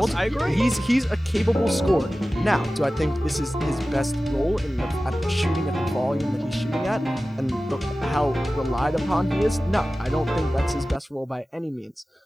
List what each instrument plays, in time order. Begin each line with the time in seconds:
0.07 tonewheel organ A1, kick, snare, hi-hat pedal, ride
0.39 tonewheel organ A#1, hollow-body jazz guitar A#4, kick, ride
0.60 hollow-body jazz guitar C5
0.71 tonewheel organ C2, kick, snare, hi-hat pedal, ride
0.91 tonewheel organ C2, ride
1.03 tonewheel organ D#2, kick, ride
1.35 tonewheel organ F2, kick, snare, hi-hat pedal, ride
1.55 tonewheel organ F2 F#3 B3 C#4 D#4 A4
1.67 tonewheel organ F#2, hollow-body jazz guitar B4, kick, snare, ride
1.78 tonewheel organ D#2
1.87 tonewheel organ B1, hollow-body jazz guitar C#5, kick
2.00 tonewheel organ G#2, hi-hat pedal
2.11 snare
2.21 snare
2.32 tonewheel organ A#2 F4, kick, crash
2.51 hollow-body jazz guitar A#3 D4 A4 C5, snare
2.55 tonewheel organ G4
2.64 tonewheel organ A2, kick, hi-hat pedal, ride
2.68 tonewheel organ G4
2.84 ride
2.89 tonewheel organ A4
2.96 tonewheel organ D2, kick, ride
3.02 tonewheel organ F4
3.21 tonewheel organ G4
3.28 tonewheel organ C2, kick, hi-hat pedal, ride
3.34 tonewheel organ A4
3.54 tonewheel organ F4
3.60 tonewheel organ B1, hollow-body jazz guitar E3 G#3 D4 F#4, kick, ride
3.66 tonewheel organ E4
3.80 snare, ride
3.87 tonewheel organ D4
3.93 tonewheel organ A#1, hi-hat pedal
4.14 ride
4.26 tonewheel organ G#1, kick, ride
4.58 tonewheel organ B1, kick, snare, hi-hat pedal, ride
4.78 hollow-body jazz guitar D#3 F#3 C#4 F4, kick
4.90 tonewheel organ D#2 F#4, kick, ride
5.11 tonewheel organ A#4, snare
5.22 tonewheel organ F2 G#4, kick, hi-hat pedal, ride
5.42 hollow-body jazz guitar D#3 F#3 C#4 F4, tonewheel organ F#4, ride
5.55 tonewheel organ F#2, kick, ride
5.74 hollow-body jazz guitar D#3 F#3 C#4 F4, tonewheel organ F4
5.87 tonewheel organ G#2 D#4, kick, hi-hat pedal, ride
6.11 tonewheel organ C#4
6.20 tonewheel organ A2 D4, kick, ride
6.43 tonewheel organ D#4
6.52 tonewheel organ A#2, kick, hi-hat pedal, ride
6.72 tonewheel organ A#2, hollow-body jazz guitar D3 F#3 C4 D#4
6.85 tonewheel organ C3, kick, ride
7.05 hollow-body jazz guitar D3 F#3 C4 D#4
7.17 tonewheel organ A2, kick, hi-hat pedal, ride
7.48 tonewheel organ G2 F4, kick, ride
7.69 tonewheel organ G4, snare
7.81 tonewheel organ C2 G4, kick, hi-hat pedal, ride
8.02 hollow-body jazz guitar F3 A#3 C4, tonewheel organ A4, snare
8.13 tonewheel organ A#1 F4, kick, ride
8.34 hollow-body jazz guitar F3 A#3 C4, tonewheel organ G4
8.45 tonewheel organ A1 A4, kick, hi-hat pedal, ride
8.65 tonewheel organ F4, ride
8.78 tonewheel organ C2 D#4, kick, ride
8.97 tonewheel organ C2, snare, ride
9.01 tonewheel organ D4
9.09 tonewheel organ A#1, hi-hat pedal
9.31 hollow-body jazz guitar D#3 A3 D4
9.41 tonewheel organ F1, kick, ride
9.73 tonewheel organ A1, hollow-body jazz guitar D#3 A3 D4, kick, hi-hat pedal, ride
9.93 ride
10.06 tonewheel organ A#1, kick, ride
10.10 tonewheel organ F4
10.27 hollow-body jazz guitar A#3 D4 A4 C5, tonewheel organ A4
10.38 tonewheel organ D2, kick, hi-hat pedal, ride
10.42 tonewheel organ G4
10.58 hollow-body jazz guitar A#3 D4 A4 C5, kick, ride
10.63 tonewheel organ F4
10.70 tonewheel organ C2, kick, ride
10.90 tonewheel organ C2, kick, ride